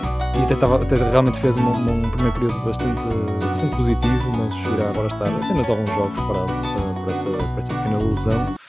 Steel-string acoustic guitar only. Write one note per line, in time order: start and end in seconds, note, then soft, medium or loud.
0.03 0.62 B2 loud
0.34 0.63 D3 medium
0.34 0.63 B3 loud
0.34 0.64 D4 medium
0.34 0.64 F#4 loud
0.65 0.94 C#3 medium
0.95 1.25 B2 medium
1.26 1.85 A2 medium
1.57 1.73 E3 medium
1.57 1.73 A3 medium
1.57 1.73 C#4 loud
1.57 1.72 E4 medium
1.73 1.88 C#4 soft
1.73 1.87 E4 medium
1.88 2.17 G#2 medium
2.18 2.48 A2 medium
2.49 3.08 B2 medium
2.79 3.09 D3 medium
2.79 3.09 B3 medium
2.79 3.09 D4 loud
2.79 3.10 F#4 medium
3.10 3.69 F#2 medium
3.40 3.70 D3 medium
3.40 3.71 B3 medium
3.40 3.71 D4 loud
3.40 3.71 F#4 medium
3.72 4.30 B2 medium
4.02 4.32 D3 medium
4.02 4.32 B3 medium
4.02 4.32 D4 loud
4.02 4.32 F#4 loud
4.34 4.92 F#2 loud
4.64 4.93 D3 medium
4.64 4.94 B3 medium
4.64 4.94 D4 loud
4.64 4.94 F#4 medium
4.95 5.53 A2 loud
5.25 5.41 E3 medium
5.25 5.41 A3 loud
5.25 5.42 C#4 loud
5.25 5.41 E4 medium
5.42 5.56 C#4 medium
5.42 5.55 E4 medium
5.87 6.16 E3 medium
5.87 6.16 A3 medium
5.87 6.16 C#4 medium
5.87 6.17 E4 medium
6.17 6.75 B2 loud
6.47 6.77 D3 medium
6.47 6.77 B3 medium
6.47 6.77 D4 medium
6.47 6.77 F#4 medium
6.77 7.36 F#2 medium
7.08 7.38 D3 medium
7.08 7.38 B3 medium
7.08 7.38 D4 loud
7.08 7.39 F#4 loud
7.39 7.98 B2 medium
7.69 7.99 D3 medium
7.69 7.99 B3 medium
7.69 7.99 D4 medium
7.69 8.00 F#4 loud
8.00 8.57 F#2 medium
8.29 8.46 D3 medium
8.29 8.47 B3 medium
8.29 8.47 D4 medium
8.29 8.45 F#4 loud
8.46 8.57 D4 soft
8.46 8.57 F#4 medium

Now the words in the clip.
e até, tava, até realmente fez uma, uma, um primeiro período bastante, bastante positivo, mas irá agora estar apenas alguns jogos parado uh, por, essa, por essa pequena lesão.